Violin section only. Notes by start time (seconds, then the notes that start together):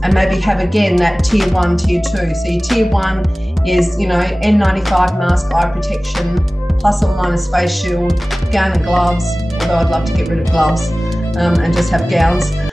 0.11 D5
0.43 C5
0.54 B4
0.87 D5
1.08 C5
1.31 D5
1.84 E5
2.16 F5
2.27 E5
2.60 D5
2.71 E5
3.14 D5
3.57 E5
3.89 D5
4.00 C5
4.32 E5
4.54 D5
4.75 C5
5.08 E5
5.30 D5
5.62 E5
5.72 D5
6.05 C5
6.16 D5
6.59 C5
7.02 D5
7.34 C5
7.45 B4
7.77 D5
7.99 C5
8.21 D5
8.75 E5
9.07 F5
9.18 E5
9.50 D5
9.61 E5
10.05 D5
10.48 E5
10.80 D5
10.91 C5
11.23 E5
11.45 D5
11.66 C5
11.99 E5
12.20 D5
12.53 E5
12.63 D5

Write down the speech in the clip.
and maybe have again that tier one tier two. So your tier one is you know n95 mask eye protection plus or minus face shield gown and gloves although i'd love to get rid of gloves um, and just have gowns